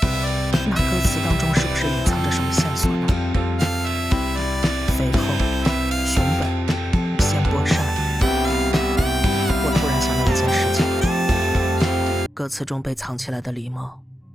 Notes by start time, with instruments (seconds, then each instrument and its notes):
0.00 fingered electric bass C2, steel-string acoustic guitar C3 G3 C4 E4 B4, grand piano C4 E4 G4 B4, harmonica E5, kick, crash
0.25 harmonica D5, crash
0.52 steel-string acoustic guitar G3 C4 E4 B4, harmonica C5, snare, crash
0.76 fingered electric bass C2, steel-string acoustic guitar E4 B4, harmonica E5, kick, crash
0.81 steel-string acoustic guitar C4
1.05 fingered electric bass G2, steel-string acoustic guitar C3 G3 C4 E4 B4, kick, crash
1.30 fingered electric bass C2, grand piano C4 E4 G4 C5, kick, crash
1.54 steel-string acoustic guitar G3 C4 E4, grand piano C4 E4 G4 B4, harmonica D5, snare, crash
1.58 steel-string acoustic guitar B4
1.79 steel-string acoustic guitar B4, harmonica C5, crash
1.84 steel-string acoustic guitar C4 E4
2.06 fingered electric bass F2, steel-string acoustic guitar F3 G3 C4 F4 A4, grand piano C4 F4 G4 A4, harmonica A4, kick, crash
2.32 snare, crash
2.56 steel-string acoustic guitar G3 C4 F4 A4, snare, crash
2.81 fingered electric bass F3, steel-string acoustic guitar C4 F4 A4, kick, crash
3.08 fingered electric bass F2, steel-string acoustic guitar F3 G3 C4 F4 A4, kick, crash
3.34 fingered electric bass F2, grand piano C4 F4 G4 A4, kick, crash
3.59 steel-string acoustic guitar G3 C4 F4 A4, grand piano C4 F4 G4 A4, harmonica F5, snare, crash
3.85 harmonica E5, crash
4.10 fingered electric bass C2, steel-string acoustic guitar C3 G3 C4 E4 B4, grand piano C4 E4 G4 B4, kick, crash
4.37 harmonica D5, snare, crash
4.62 steel-string acoustic guitar G3 C4 E4 B4, snare, crash
4.88 fingered electric bass C2, steel-string acoustic guitar C4 E4 B4, kick, crash
5.12 fingered electric bass G2, steel-string acoustic guitar C3 G3 C4 E4, harmonica C5, kick, crash
5.39 fingered electric bass C2, grand piano C4 E4 G4 A4, kick, crash
5.64 steel-string acoustic guitar G3 C4 E4, grand piano C4 E4 G4 B4, harmonica E5, snare, crash
5.68 steel-string acoustic guitar B4
5.91 harmonica F5, crash
6.16 fingered electric bass F2, steel-string acoustic guitar F3 C4 G4 A4, grand piano C4 F4 G4 A4, kick, crash
6.42 snare, crash
6.68 steel-string acoustic guitar F3 C4 G4 A4, snare, crash
6.93 fingered electric bass F3, steel-string acoustic guitar C4 G4 A4, kick, crash
7.19 fingered electric bass G2, steel-string acoustic guitar G2 D3 G3 B3 D4 A4, grand piano B3 D4 G4 A4, kick, crash
7.45 fingered electric bass F2, grand piano B3 D4 G4 A4, kick, crash
7.69 fingered electric bass E2, steel-string acoustic guitar G3 B3 D4 A4, grand piano B3 D4 G4 A4, snare, crash
7.74 harmonica A5
7.96 fingered electric bass D2, crash
8.20 fingered electric bass C2, steel-string acoustic guitar C3 G3 B3 E4 G4, clean electric guitar C3 E3 G3 B3 E4, grand piano E4 G4 B4, harmonica G5, kick, crash
8.46 harmonica F5, snare, crash
8.72 clean electric guitar C3 E3 G3 B3 E4, steel-string acoustic guitar G3 B3, harmonica E5, snare, crash
8.76 steel-string acoustic guitar E4 G4
8.97 fingered electric bass C2, clean electric guitar B3 E4, steel-string acoustic guitar E4 G4, harmonica G5, kick, crash
9.02 steel-string acoustic guitar B3
9.23 fingered electric bass G2, steel-string acoustic guitar C3 G3 B3 E4 G4, clean electric guitar E3 G3 B3 E4, kick, crash
9.49 fingered electric bass C2, clean electric guitar G3 B3 E4, grand piano C4 E4 G4 C5, harmonica F5, kick, crash
9.73 clean electric guitar E3 G3, steel-string acoustic guitar G3 B3, grand piano E4 G4 D5, harmonica B5, snare, crash
9.77 clean electric guitar B3 E4, steel-string acoustic guitar E4 G4
10.02 crash
10.23 fingered electric bass F2, steel-string acoustic guitar F3 G3, clean electric guitar F3 A3, grand piano C4 F4 G4 A4, harmonica A5, kick, crash
10.27 steel-string acoustic guitar C4 F4 A4, clean electric guitar C4 G4
10.48 harmonica G5
10.54 snare, crash
10.76 clean electric guitar F3 A3 C4 G4, steel-string acoustic guitar G3 C4 F4 A4, harmonica F5, snare, crash
11.01 fingered electric bass F3, clean electric guitar C4 G4, steel-string acoustic guitar A4, harmonica A5, kick, crash
11.05 clean electric guitar A3, steel-string acoustic guitar C4 F4
11.29 fingered electric bass F2, clean electric guitar F3 A3 C4 G4, steel-string acoustic guitar F3 G3 C4 F4 A4, kick, crash
11.55 fingered electric bass F2, grand piano C4 F4 G4 A4, clean electric guitar C4 G4, kick, crash
11.59 clean electric guitar A3
11.78 clean electric guitar F3, steel-string acoustic guitar G3, grand piano C4 F4 G4 A4, harmonica F5, snare, crash
11.82 clean electric guitar A3 C4 G4, steel-string acoustic guitar C4 F4 A4
12.06 steel-string acoustic guitar F4 A4, crash
12.11 steel-string acoustic guitar C4